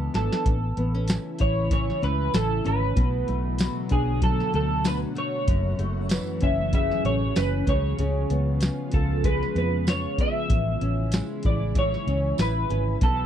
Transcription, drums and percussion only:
0.14 snare medium
0.14 closed hi-hat medium
0.32 snare medium
0.46 kick loud
0.46 closed hi-hat medium
0.77 closed hi-hat medium
1.08 snare loud
1.08 closed hi-hat medium
1.08 tambourine medium
1.39 kick medium
1.39 closed hi-hat medium
1.71 kick medium
1.71 closed hi-hat medium
1.90 snare soft
2.03 closed hi-hat medium
2.34 snare loud
2.34 closed hi-hat medium
2.34 tambourine medium
2.66 closed hi-hat medium
2.97 kick loud
2.97 closed hi-hat medium
3.28 closed hi-hat medium
3.58 snare loud
3.58 closed hi-hat medium
3.58 tambourine medium
3.89 kick medium
3.89 closed hi-hat medium
4.22 kick medium
4.22 closed hi-hat medium
4.40 snare soft
4.54 closed hi-hat medium
4.85 snare loud
4.85 closed hi-hat medium
4.85 tambourine medium
5.17 closed hi-hat medium
5.48 kick loud
5.48 closed hi-hat medium
5.79 closed hi-hat medium
6.09 snare loud
6.09 closed hi-hat medium
6.09 tambourine medium
6.41 kick medium
6.41 closed hi-hat medium
6.73 kick medium
6.73 closed hi-hat medium
6.91 snare soft
7.05 closed hi-hat medium
7.36 snare loud
7.36 closed hi-hat medium
7.36 tambourine medium
7.67 kick loud
7.67 closed hi-hat medium
7.99 closed hi-hat medium
8.30 closed hi-hat medium
8.61 snare loud
8.61 closed hi-hat medium
8.61 tambourine medium
8.92 kick loud
8.92 closed hi-hat medium
9.24 kick loud
9.24 closed hi-hat medium
9.43 snare soft
9.56 closed hi-hat medium
9.87 snare medium
9.87 closed hi-hat medium
9.87 tambourine medium
10.18 kick medium
10.18 closed hi-hat medium
10.50 kick loud
10.50 closed hi-hat medium
10.81 closed hi-hat medium
11.12 snare loud
11.12 closed hi-hat medium
11.12 tambourine medium
11.43 kick loud
11.43 closed hi-hat medium
11.75 kick medium
11.75 closed hi-hat medium
11.94 snare soft
12.08 closed hi-hat medium
12.38 snare loud
12.38 closed hi-hat medium
12.38 tambourine medium
12.70 closed hi-hat medium
13.01 kick loud
13.01 closed hi-hat medium

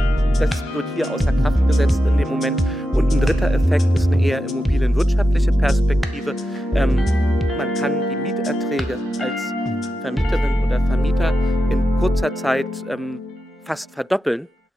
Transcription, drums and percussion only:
0.35 cabasa soft
0.51 finger snap medium
0.51 kick loud
0.51 cabasa soft
1.04 cabasa medium
1.20 kick loud
1.20 cabasa soft
1.38 mid tom medium
1.73 cabasa medium
1.89 kick loud
1.89 cabasa soft
2.41 cabasa medium
2.58 kick loud
2.58 cabasa soft
3.11 cabasa medium
3.27 finger snap medium
3.27 kick loud
3.27 cabasa soft
3.80 cabasa medium
3.96 kick loud
3.96 cabasa soft
4.14 mid tom medium
4.48 cabasa medium
4.65 kick loud
5.00 cabasa soft
5.69 cabasa medium
6.03 finger snap medium
6.03 kick loud
6.38 cabasa medium
6.90 mid tom medium
7.07 cabasa soft
7.41 kick loud
7.76 cabasa medium
8.45 cabasa medium
8.79 finger snap medium
8.79 kick medium
9.14 cabasa soft
9.66 mid tom medium
9.83 cabasa soft
10.17 kick loud

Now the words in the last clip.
Das wird hier außer Kraft gesetzt in dem Moment. Und ein dritter Effekt ist eine eher immobilienwirtschaftliche Perspektive. Ähm, man kann die Mieterträge als Vermieterin oder Vermieter in kurzer Zeit ähm, fast verdoppeln,